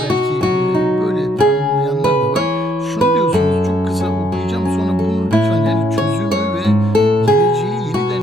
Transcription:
Already playing: B2 D#4
0.10 F#4
0.41 F#3 F#4
0.74 D#4
1.38 C#3 G#4
2.04 B4
2.35 E3 C#5
3.01 B4
3.33 F#2 A4
3.67 C#4
4.00 C#4
4.32 F#3
4.65 C#4
4.99 A4
5.31 A2 E4
5.66 C#4
5.98 C#5
6.31 F#2 C#5
6.64 G#2
6.95 A2 A4
7.28 B2 G#4
7.94 F#4

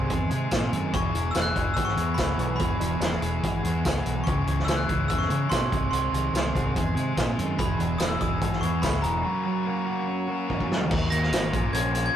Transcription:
Already playing: C3 D#3 G#3 D#4 G#4 C6
0.08 E2 C4, kick, closed hi-hat
0.30 C3 G#3 D#4 G#4, closed hi-hat
0.51 A#2 C4 D#4 G#4, kick, snare, closed hi-hat, tambourine
0.71 F#2 D#3, closed hi-hat
0.92 E1 E2 B3 E4 G#4 C#6, kick, closed hi-hat
1.13 E1 E3 E4 G#4, closed hi-hat
1.31 G#3 B3 E4 E6, closed hi-hat, tambourine
1.35 E1 G#4, snare
1.42 F#6
1.54 E1 E4 G#4, kick, closed hi-hat
1.74 G#1 B3 E6, kick, closed hi-hat
1.85 C#6, snare
1.96 E2 G#3 E4 G#4, closed hi-hat
2.14 C#2 B3 B5, kick, closed hi-hat, tambourine
2.18 E4 G#4, snare
2.38 B1 E3, closed hi-hat
2.56 E2 B3 B5, closed hi-hat
2.60 E1 E4 G#4, kick
2.79 E1 E3 E4 G#4, closed hi-hat
3.00 E1 G#3 B3 E4 G#4, snare, closed hi-hat, tambourine
3.21 E1 E4 G#4, closed hi-hat
3.43 G#1 B3, kick, closed hi-hat
3.63 E2 G#3 E4 G#4, closed hi-hat
3.84 C#2 B3 E4 G#4, kick, snare, closed hi-hat, tambourine
4.05 B1 E3, closed hi-hat
4.24 C#2 C#3 C#4 E4 C#6, kick, closed hi-hat
4.29 G#4
4.46 C#2 E3 E4 G#4, closed hi-hat
4.59 snare
4.65 C#2 G#3 C#4 E4 E6, closed hi-hat, tambourine
4.69 G#4, snare
4.76 F#6
4.86 C#2 E4 G#4, kick, closed hi-hat
5.08 E2 C#4 E6, kick, closed hi-hat
5.18 C#6, snare
5.28 C#3 G#3 E4 G#4, closed hi-hat
5.49 B2 C#4 E4 G#4 C6, kick, snare, closed hi-hat, tambourine
5.70 C2 C3 C4 D#4 G#4, kick, closed hi-hat
5.91 C2 C3 C4 D#4 G#4 C6, closed hi-hat
6.12 C2 D#3 D#4 G#4, closed hi-hat
6.33 C2 G#3 C4 D#4 G#4, snare, closed hi-hat, tambourine
6.53 C2 D#4 G#4, kick, closed hi-hat
6.75 E2 C4, kick, closed hi-hat
6.94 C3 G#3 D#4 G#4, closed hi-hat
7.15 A#2 C4 D#4 G#4, kick, snare, closed hi-hat, tambourine
7.37 F#2 D#3, closed hi-hat
7.57 E1 E2 B3 E4 G#4 B5, kick, closed hi-hat
7.78 E1 E3 E4 G#4, closed hi-hat
7.98 E1 G#3 B3 E4 G#4 D#6, snare, closed hi-hat, tambourine
8.08 E6
8.19 E1 E4 G#4 D#6, kick, closed hi-hat
8.41 G#1 B3, kick, closed hi-hat
8.53 snare
8.61 E2 G#3 E4 G#4 C#6, closed hi-hat
8.81 C#2 B3 E4 G#4 B5, kick, snare, closed hi-hat, tambourine
9.02 E1 E3 A#5, closed hi-hat
9.22 F#2 A#3 C#4 F#4
9.44 F#3 C#4 F#4
9.65 A#3 C#4 F#4
9.86 C#4 F#4
10.07 C#4
10.28 A#3 C#4 F#4
10.47 A#3 C#4 F#4, kick
10.60 kick
10.70 F#3, snare
10.81 floor tom
10.89 D#2 D#3 A#3 D#4 F#4, kick, crash
11.10 D#2 A#3 D#4 F#4 A#6, closed hi-hat
11.23 snare
11.32 G#1 D#3 A#3 D#4 F#4, snare, closed hi-hat, tambourine
11.52 A#1 A#2 F3 A#3 C#4 F4, kick, closed hi-hat
11.73 A#1 F3 A#3 C#4 F4 G#6, closed hi-hat
11.93 F3 A#3 C#4 F4 G#4, closed hi-hat
12.06 G#6

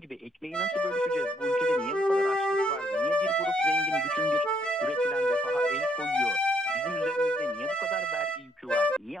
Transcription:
0.53 E5
0.74 D5
0.90 B4
1.08 B4
1.25 D5
1.40 B4
1.57 B4
1.77 A4
1.92 G4
2.08 G4
2.58 A4
2.77 C5
2.93 D5
3.10 D5
3.26 E5
3.44 F#5
3.59 G5
3.93 E5
4.09 D5
4.45 A4
4.63 E5
4.80 D5
4.97 B4
5.12 B4
5.32 D5
5.46 B4
5.63 E5
5.82 D5
5.99 F#5
6.14 G5
6.67 E5
6.84 D5
7.01 B4
7.17 B4
7.36 D5
7.52 D5
7.68 E5
8.69 C5 D5
8.91 C5

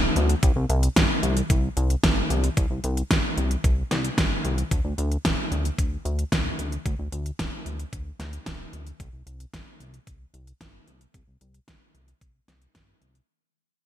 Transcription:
0.16 D2, closed hi-hat
0.29 closed hi-hat
0.43 C2, kick, closed hi-hat
0.56 C2
0.69 C2, closed hi-hat
0.83 closed hi-hat
0.96 G1, kick, snare, closed hi-hat
1.23 C2, closed hi-hat
1.37 closed hi-hat
1.50 C2, kick, closed hi-hat
1.77 C2, closed hi-hat
1.90 closed hi-hat
2.03 G1, kick, snare, closed hi-hat
2.30 C2, closed hi-hat
2.44 closed hi-hat
2.57 C2, kick, closed hi-hat
2.70 C2
2.84 C2, closed hi-hat
2.97 closed hi-hat
3.11 G1, kick, snare, closed hi-hat
3.37 C2, closed hi-hat
3.51 closed hi-hat
3.64 C2, kick, closed hi-hat
3.91 C2, snare, closed hi-hat
4.04 closed hi-hat
4.18 G1, kick, snare, closed hi-hat
4.45 C2, closed hi-hat
4.58 closed hi-hat
4.71 D2, kick, closed hi-hat
4.85 D2
4.98 D2, closed hi-hat
5.12 closed hi-hat
5.25 D1, kick, snare, closed hi-hat
5.52 D2, closed hi-hat
5.65 closed hi-hat
5.78 D2, kick, closed hi-hat
6.05 D2, closed hi-hat
6.19 closed hi-hat
6.32 D1, kick, snare, closed hi-hat
6.59 D2, closed hi-hat
6.72 closed hi-hat
6.86 D2, kick, closed hi-hat
6.99 D2
7.12 D2, closed hi-hat
7.26 closed hi-hat
7.39 D1, kick, snare, closed hi-hat
7.66 D2, closed hi-hat
7.79 closed hi-hat
7.93 D2, kick, closed hi-hat
8.19 D2, snare, closed hi-hat
8.33 closed hi-hat
8.46 D1, kick, snare, closed hi-hat
8.73 D2, closed hi-hat
8.87 closed hi-hat
9.00 C2, kick, closed hi-hat
9.13 C2
9.27 C2, closed hi-hat
9.40 closed hi-hat
9.53 G1, kick, snare, closed hi-hat
9.80 C2, closed hi-hat
9.94 closed hi-hat
10.07 C2, kick, closed hi-hat
10.34 C2, closed hi-hat
10.47 closed hi-hat
10.61 G1, kick, snare, closed hi-hat
10.87 C2, closed hi-hat
11.01 closed hi-hat
11.14 C2, kick, closed hi-hat
11.28 C2
11.41 C2, closed hi-hat
11.54 closed hi-hat
11.68 G1, kick, snare, closed hi-hat
11.95 C2, closed hi-hat
12.08 closed hi-hat
12.21 C2, kick, closed hi-hat
12.48 C2, snare, closed hi-hat
12.62 closed hi-hat
12.75 G1, kick, snare, closed hi-hat
13.02 C2, closed hi-hat
13.15 closed hi-hat

